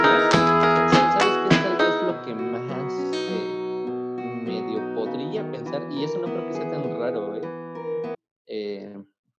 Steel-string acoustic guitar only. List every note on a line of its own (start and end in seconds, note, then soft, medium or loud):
2.09 3.86 B2 soft
2.39 4.16 F#4 soft
2.68 3.26 F#3 soft
2.68 4.46 B3 soft
2.98 3.13 C#4 soft
3.13 3.87 D#4 soft
3.27 3.84 F#3 soft
3.87 5.05 B2 soft
4.18 5.66 F#4 soft
4.46 5.61 F#3 soft
4.46 5.99 B3 soft
4.76 5.62 D#4 soft
5.06 5.36 C#3 soft
5.36 5.66 D#3 soft
5.66 7.41 E3 medium
5.96 6.54 A#4 soft
6.26 6.83 B3 soft
6.26 7.41 E4 soft
6.55 7.40 G#4 medium
6.84 7.78 B3 soft
7.43 8.15 E3 medium
7.75 8.15 A#4 soft
8.04 8.15 B3 soft
8.04 8.15 E4 soft